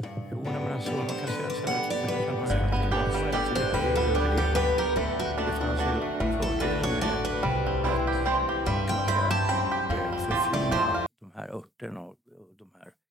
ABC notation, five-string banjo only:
X:1
M:3/4
L:1/8
Q:"Swing" 1/4=146
K:G
V:1 name="Five-string banjo"
z6 | z6 | D, B, G G, G D | G, B, D G B, G |
A, D D D D A, | A,2 D D D D | G, C E G C G | G, C E G C G |
=F, C G A, G =F |]